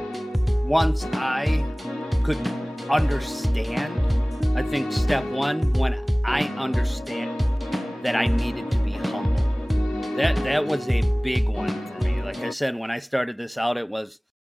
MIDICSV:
0, 0, Header, 1, 4, 480
1, 0, Start_track
1, 0, Key_signature, 5, "minor"
1, 0, Tempo, 659341
1, 1303, Time_signature, 4, 2, 24, 8
1, 9128, End_track
2, 0, Start_track
2, 0, Title_t, "Clean electric guitar"
2, 0, Program_c, 0, 27
2, 0, Note_on_c, 0, 68, 88
2, 78, Note_off_c, 0, 68, 0
2, 101, Note_on_c, 0, 66, 81
2, 318, Note_off_c, 0, 66, 0
2, 349, Note_on_c, 0, 68, 80
2, 713, Note_off_c, 0, 68, 0
2, 744, Note_on_c, 0, 66, 69
2, 820, Note_off_c, 0, 66, 0
2, 3204, Note_on_c, 0, 63, 104
2, 3665, Note_off_c, 0, 63, 0
2, 3699, Note_on_c, 0, 68, 96
2, 3917, Note_off_c, 0, 68, 0
2, 3940, Note_on_c, 0, 66, 74
2, 4157, Note_off_c, 0, 66, 0
2, 4180, Note_on_c, 0, 68, 81
2, 4549, Note_off_c, 0, 68, 0
2, 4568, Note_on_c, 0, 66, 75
2, 4651, Note_off_c, 0, 66, 0
2, 7060, Note_on_c, 0, 63, 102
2, 7513, Note_off_c, 0, 63, 0
2, 7540, Note_on_c, 0, 68, 90
2, 7757, Note_off_c, 0, 68, 0
2, 7780, Note_on_c, 0, 66, 81
2, 7997, Note_off_c, 0, 66, 0
2, 8026, Note_on_c, 0, 68, 82
2, 8392, Note_off_c, 0, 68, 0
2, 8422, Note_on_c, 0, 66, 69
2, 8499, Note_off_c, 0, 66, 0
2, 9128, End_track
3, 0, Start_track
3, 0, Title_t, "String section"
3, 0, Program_c, 1, 48
3, 0, Note_on_c, 1, 44, 113
3, 0, Note_on_c, 1, 56, 109
3, 0, Note_on_c, 1, 59, 101
3, 0, Note_on_c, 1, 66, 123
3, 602, Note_off_c, 1, 44, 0
3, 603, Note_off_c, 1, 56, 0
3, 604, Note_off_c, 1, 59, 0
3, 605, Note_off_c, 1, 66, 0
3, 729, Note_on_c, 1, 44, 105
3, 730, Note_on_c, 1, 56, 91
3, 732, Note_on_c, 1, 59, 80
3, 734, Note_on_c, 1, 66, 102
3, 1053, Note_on_c, 1, 47, 88
3, 1055, Note_on_c, 1, 58, 86
3, 1057, Note_on_c, 1, 61, 81
3, 1059, Note_on_c, 1, 63, 104
3, 1061, Note_off_c, 1, 44, 0
3, 1061, Note_off_c, 1, 56, 0
3, 1063, Note_off_c, 1, 59, 0
3, 1064, Note_off_c, 1, 66, 0
3, 1227, Note_off_c, 1, 47, 0
3, 1229, Note_off_c, 1, 58, 0
3, 1230, Note_off_c, 1, 61, 0
3, 1231, Note_off_c, 1, 63, 0
3, 1303, Note_on_c, 1, 47, 96
3, 1305, Note_on_c, 1, 58, 98
3, 1307, Note_on_c, 1, 61, 91
3, 1308, Note_on_c, 1, 63, 110
3, 1657, Note_off_c, 1, 47, 0
3, 1658, Note_off_c, 1, 58, 0
3, 1659, Note_off_c, 1, 61, 0
3, 1660, Note_off_c, 1, 63, 0
3, 1687, Note_on_c, 1, 47, 107
3, 1690, Note_on_c, 1, 58, 91
3, 1692, Note_on_c, 1, 61, 85
3, 1694, Note_on_c, 1, 63, 101
3, 1998, Note_off_c, 1, 47, 0
3, 2000, Note_off_c, 1, 58, 0
3, 2001, Note_off_c, 1, 61, 0
3, 2002, Note_off_c, 1, 63, 0
3, 2022, Note_on_c, 1, 47, 108
3, 2024, Note_on_c, 1, 58, 100
3, 2026, Note_on_c, 1, 61, 107
3, 2028, Note_on_c, 1, 63, 114
3, 2593, Note_off_c, 1, 47, 0
3, 2594, Note_off_c, 1, 58, 0
3, 2595, Note_off_c, 1, 61, 0
3, 2596, Note_off_c, 1, 63, 0
3, 2653, Note_on_c, 1, 47, 100
3, 2656, Note_on_c, 1, 58, 92
3, 2658, Note_on_c, 1, 61, 85
3, 2660, Note_on_c, 1, 63, 108
3, 3187, Note_off_c, 1, 47, 0
3, 3188, Note_off_c, 1, 58, 0
3, 3190, Note_off_c, 1, 61, 0
3, 3191, Note_off_c, 1, 63, 0
3, 3224, Note_on_c, 1, 44, 111
3, 3227, Note_on_c, 1, 56, 104
3, 3228, Note_on_c, 1, 59, 101
3, 3230, Note_on_c, 1, 66, 122
3, 4441, Note_off_c, 1, 44, 0
3, 4443, Note_off_c, 1, 56, 0
3, 4444, Note_off_c, 1, 59, 0
3, 4445, Note_off_c, 1, 66, 0
3, 4570, Note_on_c, 1, 44, 108
3, 4572, Note_on_c, 1, 56, 90
3, 4573, Note_on_c, 1, 59, 83
3, 4576, Note_on_c, 1, 66, 106
3, 4895, Note_on_c, 1, 47, 92
3, 4897, Note_on_c, 1, 58, 86
3, 4900, Note_on_c, 1, 61, 88
3, 4901, Note_off_c, 1, 44, 0
3, 4901, Note_on_c, 1, 63, 105
3, 4902, Note_off_c, 1, 56, 0
3, 4903, Note_off_c, 1, 59, 0
3, 4904, Note_off_c, 1, 66, 0
3, 5069, Note_off_c, 1, 47, 0
3, 5070, Note_off_c, 1, 58, 0
3, 5071, Note_off_c, 1, 61, 0
3, 5072, Note_off_c, 1, 63, 0
3, 5144, Note_on_c, 1, 47, 94
3, 5146, Note_on_c, 1, 58, 101
3, 5148, Note_on_c, 1, 61, 91
3, 5150, Note_on_c, 1, 63, 115
3, 5498, Note_off_c, 1, 47, 0
3, 5499, Note_off_c, 1, 58, 0
3, 5500, Note_off_c, 1, 61, 0
3, 5501, Note_off_c, 1, 63, 0
3, 5528, Note_on_c, 1, 47, 106
3, 5530, Note_on_c, 1, 58, 96
3, 5532, Note_on_c, 1, 61, 82
3, 5534, Note_on_c, 1, 63, 103
3, 5839, Note_off_c, 1, 47, 0
3, 5840, Note_off_c, 1, 58, 0
3, 5841, Note_off_c, 1, 61, 0
3, 5842, Note_off_c, 1, 63, 0
3, 5861, Note_on_c, 1, 47, 108
3, 5863, Note_on_c, 1, 58, 99
3, 5865, Note_on_c, 1, 61, 102
3, 5867, Note_on_c, 1, 63, 114
3, 6432, Note_off_c, 1, 47, 0
3, 6433, Note_off_c, 1, 58, 0
3, 6434, Note_off_c, 1, 61, 0
3, 6435, Note_off_c, 1, 63, 0
3, 6492, Note_on_c, 1, 47, 100
3, 6494, Note_on_c, 1, 58, 94
3, 6496, Note_on_c, 1, 61, 90
3, 6498, Note_on_c, 1, 63, 111
3, 7026, Note_off_c, 1, 47, 0
3, 7028, Note_off_c, 1, 58, 0
3, 7028, Note_off_c, 1, 61, 0
3, 7030, Note_off_c, 1, 63, 0
3, 7065, Note_on_c, 1, 44, 116
3, 7067, Note_on_c, 1, 56, 111
3, 7069, Note_on_c, 1, 59, 98
3, 7071, Note_on_c, 1, 66, 127
3, 8282, Note_off_c, 1, 44, 0
3, 8283, Note_off_c, 1, 56, 0
3, 8284, Note_off_c, 1, 59, 0
3, 8285, Note_off_c, 1, 66, 0
3, 8407, Note_on_c, 1, 44, 110
3, 8409, Note_on_c, 1, 56, 87
3, 8411, Note_on_c, 1, 59, 80
3, 8413, Note_on_c, 1, 66, 107
3, 8733, Note_on_c, 1, 47, 92
3, 8735, Note_on_c, 1, 58, 84
3, 8737, Note_on_c, 1, 61, 85
3, 8739, Note_on_c, 1, 63, 101
3, 8740, Note_off_c, 1, 44, 0
3, 8741, Note_off_c, 1, 56, 0
3, 8742, Note_off_c, 1, 59, 0
3, 8743, Note_off_c, 1, 66, 0
3, 8907, Note_off_c, 1, 47, 0
3, 8908, Note_off_c, 1, 58, 0
3, 8909, Note_off_c, 1, 61, 0
3, 8911, Note_off_c, 1, 63, 0
3, 8982, Note_on_c, 1, 47, 100
3, 8984, Note_on_c, 1, 58, 96
3, 8985, Note_on_c, 1, 61, 94
3, 8988, Note_on_c, 1, 63, 111
3, 9128, Note_off_c, 1, 47, 0
3, 9128, Note_off_c, 1, 58, 0
3, 9128, Note_off_c, 1, 61, 0
3, 9128, Note_off_c, 1, 63, 0
3, 9128, End_track
4, 0, Start_track
4, 0, Title_t, "Drums"
4, 99, Note_on_c, 9, 82, 53
4, 106, Note_on_c, 9, 42, 68
4, 172, Note_off_c, 9, 82, 0
4, 178, Note_off_c, 9, 42, 0
4, 250, Note_on_c, 9, 82, 52
4, 253, Note_on_c, 9, 36, 103
4, 323, Note_off_c, 9, 82, 0
4, 326, Note_off_c, 9, 36, 0
4, 342, Note_on_c, 9, 82, 68
4, 343, Note_on_c, 9, 42, 84
4, 344, Note_on_c, 9, 36, 101
4, 415, Note_off_c, 9, 82, 0
4, 416, Note_off_c, 9, 36, 0
4, 416, Note_off_c, 9, 42, 0
4, 583, Note_on_c, 9, 42, 76
4, 583, Note_on_c, 9, 82, 47
4, 587, Note_on_c, 9, 36, 87
4, 656, Note_off_c, 9, 42, 0
4, 656, Note_off_c, 9, 82, 0
4, 660, Note_off_c, 9, 36, 0
4, 823, Note_on_c, 9, 82, 64
4, 824, Note_on_c, 9, 38, 114
4, 824, Note_on_c, 9, 42, 86
4, 829, Note_on_c, 9, 39, 96
4, 896, Note_off_c, 9, 38, 0
4, 896, Note_off_c, 9, 42, 0
4, 896, Note_off_c, 9, 82, 0
4, 902, Note_off_c, 9, 39, 0
4, 1061, Note_on_c, 9, 82, 47
4, 1064, Note_on_c, 9, 36, 102
4, 1065, Note_on_c, 9, 42, 76
4, 1133, Note_off_c, 9, 82, 0
4, 1137, Note_off_c, 9, 36, 0
4, 1138, Note_off_c, 9, 42, 0
4, 1296, Note_on_c, 9, 82, 78
4, 1302, Note_on_c, 9, 42, 87
4, 1369, Note_off_c, 9, 82, 0
4, 1375, Note_off_c, 9, 42, 0
4, 1541, Note_on_c, 9, 42, 90
4, 1546, Note_on_c, 9, 36, 91
4, 1549, Note_on_c, 9, 82, 49
4, 1613, Note_off_c, 9, 42, 0
4, 1618, Note_off_c, 9, 36, 0
4, 1621, Note_off_c, 9, 82, 0
4, 1694, Note_on_c, 9, 82, 57
4, 1695, Note_on_c, 9, 42, 58
4, 1767, Note_off_c, 9, 82, 0
4, 1768, Note_off_c, 9, 42, 0
4, 1779, Note_on_c, 9, 42, 79
4, 1785, Note_on_c, 9, 82, 81
4, 1787, Note_on_c, 9, 38, 114
4, 1793, Note_on_c, 9, 39, 91
4, 1852, Note_off_c, 9, 42, 0
4, 1858, Note_off_c, 9, 82, 0
4, 1860, Note_off_c, 9, 38, 0
4, 1866, Note_off_c, 9, 39, 0
4, 2022, Note_on_c, 9, 82, 55
4, 2026, Note_on_c, 9, 42, 70
4, 2095, Note_off_c, 9, 82, 0
4, 2099, Note_off_c, 9, 42, 0
4, 2171, Note_on_c, 9, 82, 54
4, 2173, Note_on_c, 9, 36, 102
4, 2174, Note_on_c, 9, 42, 57
4, 2244, Note_off_c, 9, 82, 0
4, 2246, Note_off_c, 9, 36, 0
4, 2247, Note_off_c, 9, 42, 0
4, 2260, Note_on_c, 9, 82, 69
4, 2263, Note_on_c, 9, 42, 87
4, 2332, Note_off_c, 9, 82, 0
4, 2336, Note_off_c, 9, 42, 0
4, 2502, Note_on_c, 9, 82, 47
4, 2504, Note_on_c, 9, 42, 76
4, 2508, Note_on_c, 9, 36, 88
4, 2575, Note_off_c, 9, 82, 0
4, 2577, Note_off_c, 9, 42, 0
4, 2581, Note_off_c, 9, 36, 0
4, 2653, Note_on_c, 9, 42, 54
4, 2662, Note_on_c, 9, 82, 53
4, 2726, Note_off_c, 9, 42, 0
4, 2734, Note_off_c, 9, 82, 0
4, 2742, Note_on_c, 9, 82, 62
4, 2745, Note_on_c, 9, 38, 113
4, 2745, Note_on_c, 9, 42, 84
4, 2751, Note_on_c, 9, 39, 94
4, 2815, Note_off_c, 9, 82, 0
4, 2818, Note_off_c, 9, 38, 0
4, 2818, Note_off_c, 9, 42, 0
4, 2823, Note_off_c, 9, 39, 0
4, 2894, Note_on_c, 9, 36, 98
4, 2967, Note_off_c, 9, 36, 0
4, 2980, Note_on_c, 9, 82, 47
4, 2985, Note_on_c, 9, 36, 98
4, 2987, Note_on_c, 9, 42, 79
4, 3053, Note_off_c, 9, 82, 0
4, 3058, Note_off_c, 9, 36, 0
4, 3060, Note_off_c, 9, 42, 0
4, 3137, Note_on_c, 9, 82, 49
4, 3210, Note_off_c, 9, 82, 0
4, 3217, Note_on_c, 9, 82, 80
4, 3223, Note_on_c, 9, 36, 107
4, 3223, Note_on_c, 9, 42, 89
4, 3290, Note_off_c, 9, 82, 0
4, 3296, Note_off_c, 9, 36, 0
4, 3296, Note_off_c, 9, 42, 0
4, 3462, Note_on_c, 9, 42, 88
4, 3469, Note_on_c, 9, 82, 47
4, 3535, Note_off_c, 9, 42, 0
4, 3541, Note_off_c, 9, 82, 0
4, 3614, Note_on_c, 9, 36, 92
4, 3616, Note_on_c, 9, 42, 60
4, 3687, Note_off_c, 9, 36, 0
4, 3689, Note_off_c, 9, 42, 0
4, 3700, Note_on_c, 9, 42, 80
4, 3704, Note_on_c, 9, 82, 81
4, 3708, Note_on_c, 9, 38, 112
4, 3714, Note_on_c, 9, 39, 88
4, 3773, Note_off_c, 9, 42, 0
4, 3777, Note_off_c, 9, 82, 0
4, 3781, Note_off_c, 9, 38, 0
4, 3787, Note_off_c, 9, 39, 0
4, 3942, Note_on_c, 9, 82, 53
4, 3947, Note_on_c, 9, 42, 69
4, 4015, Note_off_c, 9, 82, 0
4, 4020, Note_off_c, 9, 42, 0
4, 4091, Note_on_c, 9, 82, 52
4, 4094, Note_on_c, 9, 36, 98
4, 4164, Note_off_c, 9, 82, 0
4, 4167, Note_off_c, 9, 36, 0
4, 4180, Note_on_c, 9, 82, 69
4, 4185, Note_on_c, 9, 36, 104
4, 4185, Note_on_c, 9, 42, 86
4, 4253, Note_off_c, 9, 82, 0
4, 4258, Note_off_c, 9, 36, 0
4, 4258, Note_off_c, 9, 42, 0
4, 4423, Note_on_c, 9, 82, 48
4, 4424, Note_on_c, 9, 42, 74
4, 4429, Note_on_c, 9, 36, 89
4, 4496, Note_off_c, 9, 82, 0
4, 4497, Note_off_c, 9, 42, 0
4, 4501, Note_off_c, 9, 36, 0
4, 4664, Note_on_c, 9, 82, 61
4, 4665, Note_on_c, 9, 38, 115
4, 4665, Note_on_c, 9, 42, 88
4, 4670, Note_on_c, 9, 39, 94
4, 4736, Note_off_c, 9, 82, 0
4, 4737, Note_off_c, 9, 38, 0
4, 4737, Note_off_c, 9, 42, 0
4, 4743, Note_off_c, 9, 39, 0
4, 4901, Note_on_c, 9, 82, 47
4, 4906, Note_on_c, 9, 36, 100
4, 4907, Note_on_c, 9, 42, 76
4, 4973, Note_off_c, 9, 82, 0
4, 4979, Note_off_c, 9, 36, 0
4, 4980, Note_off_c, 9, 42, 0
4, 5137, Note_on_c, 9, 82, 81
4, 5145, Note_on_c, 9, 42, 90
4, 5210, Note_off_c, 9, 82, 0
4, 5218, Note_off_c, 9, 42, 0
4, 5383, Note_on_c, 9, 42, 88
4, 5387, Note_on_c, 9, 36, 91
4, 5389, Note_on_c, 9, 82, 48
4, 5455, Note_off_c, 9, 42, 0
4, 5460, Note_off_c, 9, 36, 0
4, 5462, Note_off_c, 9, 82, 0
4, 5537, Note_on_c, 9, 42, 60
4, 5610, Note_off_c, 9, 42, 0
4, 5623, Note_on_c, 9, 42, 75
4, 5624, Note_on_c, 9, 82, 83
4, 5631, Note_on_c, 9, 38, 109
4, 5636, Note_on_c, 9, 39, 90
4, 5696, Note_off_c, 9, 42, 0
4, 5697, Note_off_c, 9, 82, 0
4, 5703, Note_off_c, 9, 38, 0
4, 5709, Note_off_c, 9, 39, 0
4, 5861, Note_on_c, 9, 82, 56
4, 5868, Note_on_c, 9, 42, 66
4, 5934, Note_off_c, 9, 82, 0
4, 5941, Note_off_c, 9, 42, 0
4, 6012, Note_on_c, 9, 82, 53
4, 6015, Note_on_c, 9, 36, 101
4, 6085, Note_off_c, 9, 82, 0
4, 6087, Note_off_c, 9, 36, 0
4, 6102, Note_on_c, 9, 82, 67
4, 6104, Note_on_c, 9, 42, 83
4, 6175, Note_off_c, 9, 82, 0
4, 6177, Note_off_c, 9, 42, 0
4, 6344, Note_on_c, 9, 42, 76
4, 6345, Note_on_c, 9, 82, 49
4, 6348, Note_on_c, 9, 36, 89
4, 6417, Note_off_c, 9, 42, 0
4, 6417, Note_off_c, 9, 82, 0
4, 6421, Note_off_c, 9, 36, 0
4, 6582, Note_on_c, 9, 82, 62
4, 6583, Note_on_c, 9, 38, 116
4, 6583, Note_on_c, 9, 42, 88
4, 6589, Note_on_c, 9, 39, 97
4, 6655, Note_off_c, 9, 82, 0
4, 6656, Note_off_c, 9, 38, 0
4, 6656, Note_off_c, 9, 42, 0
4, 6662, Note_off_c, 9, 39, 0
4, 6734, Note_on_c, 9, 36, 100
4, 6807, Note_off_c, 9, 36, 0
4, 6820, Note_on_c, 9, 82, 48
4, 6826, Note_on_c, 9, 36, 99
4, 6827, Note_on_c, 9, 42, 73
4, 6893, Note_off_c, 9, 82, 0
4, 6898, Note_off_c, 9, 36, 0
4, 6900, Note_off_c, 9, 42, 0
4, 7056, Note_on_c, 9, 82, 83
4, 7063, Note_on_c, 9, 36, 107
4, 7064, Note_on_c, 9, 42, 90
4, 7129, Note_off_c, 9, 82, 0
4, 7136, Note_off_c, 9, 36, 0
4, 7136, Note_off_c, 9, 42, 0
4, 7301, Note_on_c, 9, 42, 90
4, 7309, Note_on_c, 9, 82, 47
4, 7374, Note_off_c, 9, 42, 0
4, 7381, Note_off_c, 9, 82, 0
4, 7454, Note_on_c, 9, 36, 91
4, 7455, Note_on_c, 9, 42, 58
4, 7527, Note_off_c, 9, 36, 0
4, 7527, Note_off_c, 9, 42, 0
4, 7540, Note_on_c, 9, 42, 78
4, 7543, Note_on_c, 9, 82, 79
4, 7548, Note_on_c, 9, 38, 109
4, 7554, Note_on_c, 9, 39, 89
4, 7613, Note_off_c, 9, 42, 0
4, 7616, Note_off_c, 9, 82, 0
4, 7621, Note_off_c, 9, 38, 0
4, 7627, Note_off_c, 9, 39, 0
4, 7780, Note_on_c, 9, 82, 55
4, 7786, Note_on_c, 9, 42, 68
4, 7853, Note_off_c, 9, 82, 0
4, 7859, Note_off_c, 9, 42, 0
4, 7930, Note_on_c, 9, 82, 51
4, 7934, Note_on_c, 9, 36, 100
4, 8002, Note_off_c, 9, 82, 0
4, 8007, Note_off_c, 9, 36, 0
4, 8019, Note_on_c, 9, 82, 70
4, 8024, Note_on_c, 9, 42, 83
4, 8025, Note_on_c, 9, 36, 99
4, 8092, Note_off_c, 9, 82, 0
4, 8097, Note_off_c, 9, 42, 0
4, 8098, Note_off_c, 9, 36, 0
4, 8261, Note_on_c, 9, 82, 50
4, 8265, Note_on_c, 9, 42, 76
4, 8268, Note_on_c, 9, 36, 89
4, 8334, Note_off_c, 9, 82, 0
4, 8337, Note_off_c, 9, 42, 0
4, 8341, Note_off_c, 9, 36, 0
4, 8502, Note_on_c, 9, 82, 62
4, 8504, Note_on_c, 9, 38, 118
4, 8505, Note_on_c, 9, 42, 87
4, 8510, Note_on_c, 9, 39, 93
4, 8574, Note_off_c, 9, 82, 0
4, 8577, Note_off_c, 9, 38, 0
4, 8577, Note_off_c, 9, 42, 0
4, 8583, Note_off_c, 9, 39, 0
4, 8738, Note_on_c, 9, 82, 50
4, 8745, Note_on_c, 9, 36, 100
4, 8748, Note_on_c, 9, 42, 77
4, 8811, Note_off_c, 9, 82, 0
4, 8818, Note_off_c, 9, 36, 0
4, 8821, Note_off_c, 9, 42, 0
4, 8975, Note_on_c, 9, 82, 80
4, 8984, Note_on_c, 9, 42, 86
4, 9048, Note_off_c, 9, 82, 0
4, 9057, Note_off_c, 9, 42, 0
4, 9128, End_track
0, 0, End_of_file